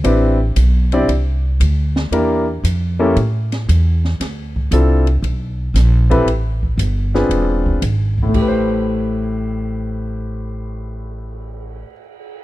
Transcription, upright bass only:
X:1
M:4/4
L:1/8
Q:"Swing" 1/4=116
K:Am
V:1 name="Upright bass" clef=bass
A,,,2 B,,,2 C,,2 D,,2 | E,,2 F,,2 A,,2 E,,2 | D,,2 C,,2 B,,,2 _B,,,2 | A,,,2 G,,,2 E,,,2 ^G,,,2 |
A,,,8- | A,,,8 |]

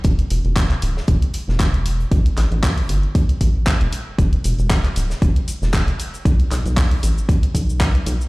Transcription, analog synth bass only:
X:1
M:4/4
L:1/16
Q:"Swing 16ths" 1/4=116
K:Ador
V:1 name="Analog synth bass" clef=bass
E,,, z E,,, E,,,2 z D,,, z E,,, z2 E,,,4 z | A,,, z A,,, A,,,2 z G,,, z3 A,,,3 E,,, z2 | E,,, z E,,, E,,,2 z D,,, z E,,, z2 E,,,2 z3 | B,,, z B,,, B,,,2 z A,,, z3 B,,,3 z B,,, z |]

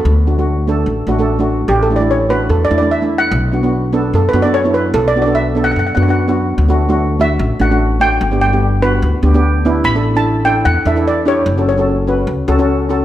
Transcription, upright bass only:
X:1
M:4/4
L:1/16
Q:"Swing 16ths" 1/4=147
K:D
V:1 name="Upright bass" clef=bass
D,,8 A,,,2 A,,,6 | A,,,8 E,,2 E,,6 | B,,,8 F,,2 F,,6 | B,,,8 F,,2 F,,6 |
D,,8 A,,, z A,,,6 | G,,,8 D,, z D,,6 | A,,,8 E,, z E,,6 | F,,,8 C,, z C,,6 |]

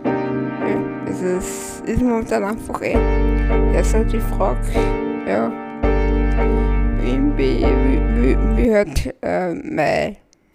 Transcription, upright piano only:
X:1
M:4/4
L:1/16
Q:"Swing 16ths" 1/4=83
K:Gm
V:1 name="Upright piano"
[C,B,DEG]3 [C,B,DEG]12- [C,B,DEG] | [B,DGA]3 [B,DGA]6- [B,DGA] [B,DGA]6 | [B,DGA]3 [B,DGA]6- [B,DGA] [B,DGA]6 |]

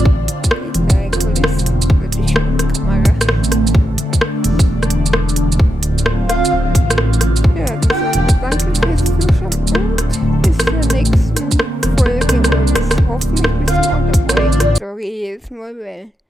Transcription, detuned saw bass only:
X:1
M:4/4
L:1/8
Q:"Swing 16ths" 1/4=130
K:Dm
V:1 name="Detuned saw bass" clef=bass
A,,, z2 E,,,2 E,,,3 | D,,,3 z D,,, A,,,3- | A,,, z2 E,,,2 E,,,3 | D,,,3 z D,,, A,,,3- |
A,,, z2 E,,,2 E,,,3 | D,,,3 z D,,, A,,,3- | A,,, z2 E,,,2 C,,2 D,,, | D,,,3 z D,,, A,,,3 |]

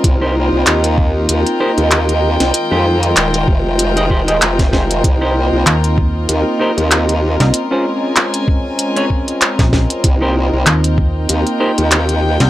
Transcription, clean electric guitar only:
X:1
M:4/4
L:1/16
Q:"Swing 16ths" 1/4=96
K:Cphr
V:1 name="Clean electric guitar"
z [EGBc] z8 [EGBc] z4 z | z [EGAc] z6 z [EGAe] [EGAc] [EGAe] z2 [EGAc] z | z [EGBc] z8 [EGBc] z4 z | z [DFAc] z6 z [DFAd] z6 |
z [EGBc] z8 [EGBc] z4 z |]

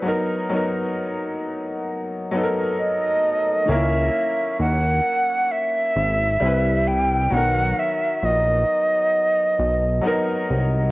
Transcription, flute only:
X:1
M:4/4
L:1/8
Q:"Swing 16ths" 1/4=66
K:B
V:1 name="Flute"
z6 d2 | e2 f2 e3 =g | f e d4- d z |]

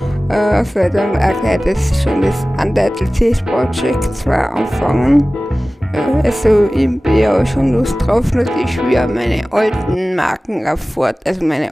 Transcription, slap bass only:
X:1
M:4/4
L:1/16
Q:1/4=96
K:F#m
V:1 name="Slap bass" clef=bass
F,,,2 z B,,, z F,, z C,, z A,,, z C,, C,, z E,,, ^E,,, | F,,,2 z B,,, z F,, z E,, z A,,, z B,,, z2 A,,, ^E,,, | F,,,2 z B,,, z F,, z C,, z A,,, z E,, z C,, z ^E,,, | F,,,2 z B,,, z F,, z E,, z A,,, z B,,, z2 A,,, ^E,,, |]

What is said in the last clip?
äh, soll dann auch gleich das, schon das Untitled Cs Project 2 anfangen. Also ich bin ja schon Lust drauf, natürlich wieder meine alten Marken auf also meine